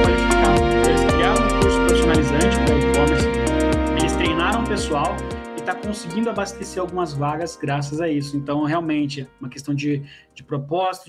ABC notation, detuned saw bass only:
X:1
M:4/4
L:1/8
Q:1/4=114
K:Bbmix
V:1 name="Detuned saw bass" clef=bass
G,,,3 F,,, F,,,3 B,,, | C,,4 C,,4 | C,,4 z4 | C,,4 z C,,2 B,,,- |
B,,,3 G,,, G,,,2 C,, E,, |]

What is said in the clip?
qualificar. Então, eles criaram um curso profissionalizante para e-commerce eles treinaram o pessoal e está conseguindo abastecer algumas vagas graças a isso. Então, realmente, uma questão de, de propósito,